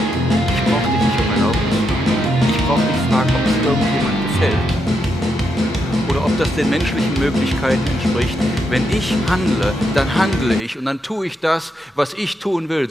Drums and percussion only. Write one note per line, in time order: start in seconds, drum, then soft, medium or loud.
0.13 crash medium
0.30 snare loud
0.48 kick loud
0.48 crash medium
0.66 snare loud
0.84 crash medium
1.01 snare loud
1.18 kick loud
1.18 crash medium
1.36 snare loud
1.54 kick loud
1.54 crash medium
1.72 snare loud
1.89 kick loud
1.89 crash medium
2.06 snare loud
2.24 crash medium
2.42 snare loud
2.59 kick loud
2.59 crash medium
2.77 snare loud
2.94 crash medium
3.11 snare loud
3.28 kick loud
3.28 crash medium
3.46 snare loud
3.63 crash medium
3.81 snare loud
3.99 snare medium
4.34 mid tom medium
4.51 floor tom medium
4.69 kick loud
4.69 open hi-hat medium
4.87 snare loud
5.04 kick loud
5.04 open hi-hat medium
5.22 snare loud
5.39 kick loud
5.39 open hi-hat medium
5.57 snare loud
5.75 kick loud
5.75 open hi-hat medium
5.93 snare medium
6.10 kick loud
6.10 open hi-hat medium
6.27 snare loud
6.44 kick loud
6.44 open hi-hat medium
6.63 snare loud
6.80 kick loud
6.80 open hi-hat medium
6.98 snare loud
7.16 kick loud
7.16 open hi-hat medium
7.34 snare loud
7.51 kick loud
7.51 open hi-hat medium
7.70 snare loud
7.87 kick loud
7.87 open hi-hat medium
8.05 snare loud
8.21 kick loud
8.21 open hi-hat medium
8.40 snare loud
8.57 kick loud
8.57 open hi-hat medium
8.75 snare loud
8.92 kick loud
8.92 open hi-hat medium
9.11 snare loud
9.28 kick loud
9.28 open hi-hat medium
9.46 snare loud
9.63 kick loud
9.63 open hi-hat medium
9.81 snare loud
9.98 kick loud
9.98 open hi-hat medium
10.16 snare loud
10.33 kick loud
10.33 open hi-hat medium
10.50 snare loud